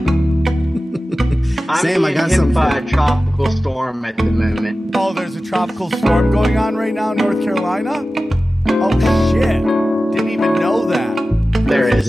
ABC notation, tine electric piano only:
X:1
M:4/4
L:1/16
Q:"Swing 16ths" 1/4=80
K:Bdor
V:1 name="Tine electric piano"
[F,B,E]6 z6 [A,B,^E]4 | z6 [G,A,B,E]6 z4 | [A,C^DGB]4- [A,CDGB] z [A,CDGB]6 z2 [A,_E=F=G=c]2 | [A,DEFc]2 z [A,DEFc]3 z [A,DEFc]4- [A,DEFc] z2 [A,CF=GB]2 |]